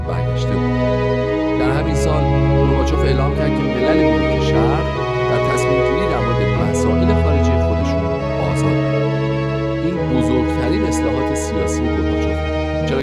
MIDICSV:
0, 0, Header, 1, 9, 480
1, 0, Start_track
1, 0, Key_signature, 5, "minor"
1, 0, Tempo, 817439
1, 27, Time_signature, 4, 2, 24, 8
1, 4827, Tempo, 853485
1, 5307, Tempo, 911854
1, 5787, Tempo, 941915
1, 7327, End_track
2, 0, Start_track
2, 0, Title_t, "Violin section"
2, 0, Program_c, 0, 48
2, 25, Note_on_c, 0, 75, 63
2, 968, Note_off_c, 0, 75, 0
2, 998, Note_on_c, 0, 73, 69
2, 1937, Note_off_c, 0, 73, 0
2, 1971, Note_on_c, 0, 75, 75
2, 3850, Note_off_c, 0, 75, 0
2, 3861, Note_on_c, 0, 76, 62
2, 5764, Note_off_c, 0, 76, 0
2, 5782, Note_on_c, 0, 80, 50
2, 6722, Note_off_c, 0, 80, 0
2, 6733, Note_on_c, 0, 79, 48
2, 7327, Note_off_c, 0, 79, 0
2, 7327, End_track
3, 0, Start_track
3, 0, Title_t, "Violin section"
3, 0, Program_c, 1, 48
3, 26, Note_on_c, 1, 71, 70
3, 968, Note_off_c, 1, 71, 0
3, 988, Note_on_c, 1, 68, 60
3, 1932, Note_off_c, 1, 68, 0
3, 1954, Note_on_c, 1, 70, 78
3, 2883, Note_off_c, 1, 70, 0
3, 2908, Note_on_c, 1, 71, 64
3, 4804, Note_off_c, 1, 71, 0
3, 4820, Note_on_c, 1, 73, 57
3, 5763, Note_off_c, 1, 73, 0
3, 5772, Note_on_c, 1, 71, 55
3, 6717, Note_off_c, 1, 71, 0
3, 6744, Note_on_c, 1, 75, 47
3, 7327, Note_off_c, 1, 75, 0
3, 7327, End_track
4, 0, Start_track
4, 0, Title_t, "French horn section"
4, 0, Program_c, 2, 60
4, 40, Note_on_c, 2, 68, 64
4, 44, Note_on_c, 2, 75, 75
4, 975, Note_off_c, 2, 68, 0
4, 977, Note_off_c, 2, 75, 0
4, 1001, Note_on_c, 2, 73, 68
4, 1003, Note_on_c, 2, 68, 68
4, 1944, Note_off_c, 2, 68, 0
4, 1963, Note_off_c, 2, 73, 0
4, 1971, Note_on_c, 2, 75, 78
4, 1974, Note_on_c, 2, 67, 75
4, 2896, Note_off_c, 2, 75, 0
4, 2897, Note_off_c, 2, 67, 0
4, 2909, Note_on_c, 2, 68, 70
4, 2917, Note_on_c, 2, 75, 64
4, 3778, Note_off_c, 2, 68, 0
4, 3778, Note_off_c, 2, 75, 0
4, 3878, Note_on_c, 2, 76, 69
4, 3881, Note_on_c, 2, 68, 73
4, 4814, Note_off_c, 2, 76, 0
4, 4816, Note_off_c, 2, 68, 0
4, 4826, Note_on_c, 2, 69, 52
4, 4830, Note_on_c, 2, 73, 56
4, 5290, Note_off_c, 2, 73, 0
4, 5291, Note_off_c, 2, 69, 0
4, 5297, Note_on_c, 2, 73, 54
4, 5298, Note_on_c, 2, 69, 55
4, 5773, Note_off_c, 2, 73, 0
4, 5774, Note_off_c, 2, 69, 0
4, 5782, Note_on_c, 2, 68, 55
4, 5787, Note_on_c, 2, 71, 51
4, 6212, Note_off_c, 2, 68, 0
4, 6214, Note_off_c, 2, 71, 0
4, 6260, Note_on_c, 2, 68, 58
4, 6967, Note_off_c, 2, 68, 0
4, 6986, Note_on_c, 2, 70, 54
4, 7222, Note_off_c, 2, 70, 0
4, 7235, Note_on_c, 2, 71, 51
4, 7327, Note_off_c, 2, 71, 0
4, 7327, End_track
5, 0, Start_track
5, 0, Title_t, "Viola section"
5, 0, Program_c, 3, 48
5, 23, Note_on_c, 3, 68, 63
5, 1933, Note_off_c, 3, 68, 0
5, 1954, Note_on_c, 3, 67, 71
5, 2883, Note_off_c, 3, 67, 0
5, 2903, Note_on_c, 3, 68, 70
5, 4802, Note_off_c, 3, 68, 0
5, 4821, Note_on_c, 3, 69, 66
5, 5764, Note_off_c, 3, 69, 0
5, 5779, Note_on_c, 3, 71, 60
5, 6720, Note_off_c, 3, 71, 0
5, 6739, Note_on_c, 3, 70, 51
5, 7327, Note_off_c, 3, 70, 0
5, 7327, End_track
6, 0, Start_track
6, 0, Title_t, "Harp"
6, 0, Program_c, 4, 46
6, 0, Note_on_c, 4, 59, 44
6, 0, Note_on_c, 4, 63, 53
6, 0, Note_on_c, 4, 71, 47
6, 0, Note_on_c, 4, 75, 53
6, 25, Note_on_c, 4, 47, 73
6, 148, Note_on_c, 4, 56, 46
6, 253, Note_off_c, 4, 59, 0
6, 260, Note_on_c, 4, 59, 52
6, 381, Note_off_c, 4, 63, 0
6, 388, Note_on_c, 4, 63, 51
6, 507, Note_on_c, 4, 68, 54
6, 614, Note_off_c, 4, 71, 0
6, 621, Note_on_c, 4, 71, 51
6, 739, Note_off_c, 4, 68, 0
6, 746, Note_on_c, 4, 68, 56
6, 862, Note_off_c, 4, 63, 0
6, 869, Note_on_c, 4, 63, 54
6, 990, Note_on_c, 4, 49, 66
6, 1008, Note_off_c, 4, 59, 0
6, 1008, Note_off_c, 4, 71, 0
6, 1011, Note_off_c, 4, 47, 0
6, 1011, Note_off_c, 4, 63, 0
6, 1014, Note_off_c, 4, 75, 0
6, 1112, Note_off_c, 4, 56, 0
6, 1119, Note_on_c, 4, 56, 48
6, 1235, Note_on_c, 4, 61, 54
6, 1345, Note_off_c, 4, 68, 0
6, 1352, Note_on_c, 4, 68, 46
6, 1472, Note_off_c, 4, 61, 0
6, 1480, Note_on_c, 4, 61, 52
6, 1597, Note_on_c, 4, 73, 60
6, 1718, Note_off_c, 4, 68, 0
6, 1725, Note_on_c, 4, 68, 56
6, 1841, Note_off_c, 4, 61, 0
6, 1848, Note_on_c, 4, 61, 58
6, 1960, Note_off_c, 4, 49, 0
6, 1967, Note_on_c, 4, 49, 73
6, 1980, Note_off_c, 4, 56, 0
6, 1981, Note_off_c, 4, 68, 0
6, 2093, Note_on_c, 4, 55, 48
6, 2206, Note_on_c, 4, 58, 54
6, 2446, Note_on_c, 4, 67, 59
6, 2563, Note_on_c, 4, 70, 55
6, 2671, Note_off_c, 4, 67, 0
6, 2678, Note_on_c, 4, 67, 58
6, 2800, Note_on_c, 4, 63, 61
6, 2918, Note_on_c, 4, 47, 70
6, 2928, Note_off_c, 4, 73, 0
6, 2932, Note_off_c, 4, 49, 0
6, 2932, Note_off_c, 4, 58, 0
6, 2932, Note_off_c, 4, 67, 0
6, 2933, Note_off_c, 4, 61, 0
6, 2934, Note_off_c, 4, 70, 0
6, 2935, Note_off_c, 4, 55, 0
6, 3041, Note_on_c, 4, 56, 47
6, 3162, Note_on_c, 4, 59, 57
6, 3271, Note_off_c, 4, 63, 0
6, 3278, Note_on_c, 4, 63, 47
6, 3395, Note_on_c, 4, 68, 55
6, 3512, Note_on_c, 4, 71, 56
6, 3624, Note_off_c, 4, 68, 0
6, 3631, Note_on_c, 4, 68, 56
6, 3742, Note_off_c, 4, 63, 0
6, 3749, Note_on_c, 4, 63, 49
6, 3866, Note_on_c, 4, 52, 69
6, 3887, Note_off_c, 4, 63, 0
6, 3891, Note_off_c, 4, 47, 0
6, 3980, Note_off_c, 4, 59, 0
6, 3987, Note_on_c, 4, 59, 45
6, 4108, Note_on_c, 4, 64, 46
6, 4226, Note_off_c, 4, 68, 0
6, 4233, Note_on_c, 4, 68, 45
6, 4345, Note_off_c, 4, 71, 0
6, 4352, Note_on_c, 4, 71, 50
6, 4467, Note_on_c, 4, 76, 53
6, 4575, Note_off_c, 4, 71, 0
6, 4582, Note_on_c, 4, 71, 49
6, 4700, Note_off_c, 4, 68, 0
6, 4707, Note_on_c, 4, 68, 46
6, 4826, Note_on_c, 4, 49, 60
6, 4846, Note_off_c, 4, 52, 0
6, 4846, Note_off_c, 4, 71, 0
6, 4847, Note_off_c, 4, 59, 0
6, 4847, Note_off_c, 4, 68, 0
6, 4853, Note_off_c, 4, 56, 0
6, 4954, Note_on_c, 4, 57, 44
6, 5067, Note_on_c, 4, 61, 47
6, 5182, Note_off_c, 4, 64, 0
6, 5188, Note_on_c, 4, 64, 45
6, 5304, Note_on_c, 4, 69, 45
6, 5424, Note_on_c, 4, 73, 48
6, 5535, Note_off_c, 4, 69, 0
6, 5541, Note_on_c, 4, 69, 42
6, 5652, Note_off_c, 4, 64, 0
6, 5658, Note_on_c, 4, 64, 41
6, 5785, Note_on_c, 4, 51, 57
6, 5804, Note_off_c, 4, 64, 0
6, 5806, Note_off_c, 4, 49, 0
6, 5806, Note_off_c, 4, 69, 0
6, 5807, Note_off_c, 4, 73, 0
6, 5808, Note_off_c, 4, 61, 0
6, 5808, Note_off_c, 4, 76, 0
6, 5811, Note_off_c, 4, 57, 0
6, 5905, Note_on_c, 4, 63, 36
6, 6028, Note_on_c, 4, 56, 36
6, 6148, Note_on_c, 4, 68, 37
6, 6271, Note_on_c, 4, 71, 42
6, 6379, Note_off_c, 4, 68, 0
6, 6385, Note_on_c, 4, 68, 39
6, 6503, Note_off_c, 4, 71, 0
6, 6509, Note_on_c, 4, 71, 43
6, 6624, Note_off_c, 4, 68, 0
6, 6630, Note_on_c, 4, 68, 42
6, 6748, Note_off_c, 4, 51, 0
6, 6754, Note_on_c, 4, 51, 47
6, 6765, Note_off_c, 4, 56, 0
6, 6769, Note_off_c, 4, 68, 0
6, 6769, Note_off_c, 4, 71, 0
6, 6865, Note_off_c, 4, 63, 0
6, 6871, Note_on_c, 4, 63, 39
6, 6996, Note_on_c, 4, 58, 38
6, 7113, Note_on_c, 4, 67, 35
6, 7233, Note_on_c, 4, 70, 36
6, 7327, Note_off_c, 4, 51, 0
6, 7327, Note_off_c, 4, 58, 0
6, 7327, Note_off_c, 4, 63, 0
6, 7327, Note_off_c, 4, 67, 0
6, 7327, Note_off_c, 4, 70, 0
6, 7327, End_track
7, 0, Start_track
7, 0, Title_t, "Cello section"
7, 0, Program_c, 5, 48
7, 26, Note_on_c, 5, 59, 85
7, 725, Note_off_c, 5, 59, 0
7, 751, Note_on_c, 5, 63, 78
7, 991, Note_on_c, 5, 64, 85
7, 993, Note_off_c, 5, 63, 0
7, 1716, Note_off_c, 5, 64, 0
7, 1716, Note_on_c, 5, 66, 73
7, 1957, Note_on_c, 5, 63, 97
7, 1958, Note_off_c, 5, 66, 0
7, 2654, Note_off_c, 5, 63, 0
7, 2671, Note_on_c, 5, 64, 78
7, 2909, Note_off_c, 5, 64, 0
7, 2910, Note_on_c, 5, 66, 95
7, 3627, Note_on_c, 5, 68, 83
7, 3628, Note_off_c, 5, 66, 0
7, 3862, Note_off_c, 5, 68, 0
7, 3870, Note_on_c, 5, 59, 95
7, 4586, Note_off_c, 5, 59, 0
7, 4586, Note_on_c, 5, 61, 74
7, 4828, Note_off_c, 5, 61, 0
7, 4828, Note_on_c, 5, 63, 78
7, 5298, Note_off_c, 5, 63, 0
7, 5306, Note_on_c, 5, 64, 82
7, 5778, Note_off_c, 5, 64, 0
7, 5783, Note_on_c, 5, 63, 73
7, 7327, Note_off_c, 5, 63, 0
7, 7327, End_track
8, 0, Start_track
8, 0, Title_t, "Timpani"
8, 0, Program_c, 6, 47
8, 6750, Note_on_c, 6, 51, 31
8, 6785, Note_off_c, 6, 51, 0
8, 6791, Note_on_c, 6, 51, 30
8, 6830, Note_off_c, 6, 51, 0
8, 6836, Note_on_c, 6, 51, 30
8, 6874, Note_off_c, 6, 51, 0
8, 6923, Note_on_c, 6, 51, 32
8, 6961, Note_off_c, 6, 51, 0
8, 6969, Note_on_c, 6, 51, 33
8, 7005, Note_off_c, 6, 51, 0
8, 7011, Note_on_c, 6, 51, 33
8, 7048, Note_off_c, 6, 51, 0
8, 7096, Note_on_c, 6, 51, 38
8, 7133, Note_off_c, 6, 51, 0
8, 7185, Note_on_c, 6, 51, 41
8, 7218, Note_off_c, 6, 51, 0
8, 7224, Note_on_c, 6, 51, 48
8, 7260, Note_off_c, 6, 51, 0
8, 7268, Note_on_c, 6, 51, 51
8, 7304, Note_off_c, 6, 51, 0
8, 7327, End_track
9, 0, Start_track
9, 0, Title_t, "Double bass section"
9, 0, Program_c, 7, 48
9, 24, Note_on_c, 7, 35, 66
9, 967, Note_off_c, 7, 35, 0
9, 994, Note_on_c, 7, 37, 73
9, 2901, Note_on_c, 7, 35, 65
9, 2909, Note_off_c, 7, 37, 0
9, 3863, Note_off_c, 7, 35, 0
9, 3864, Note_on_c, 7, 40, 70
9, 4822, Note_on_c, 7, 37, 54
9, 4827, Note_off_c, 7, 40, 0
9, 5767, Note_off_c, 7, 37, 0
9, 5785, Note_on_c, 7, 39, 52
9, 7327, Note_off_c, 7, 39, 0
9, 7327, End_track
0, 0, End_of_file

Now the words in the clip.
برگشته بودند. در همین سال گورباچوف اعلام کرد که ملل بلوک شرق در تصمیم گیری در مورد مسائل خارجی خودشون آزادند. این بزرگترین اصلاحات سیاسی گورباچوفه چرا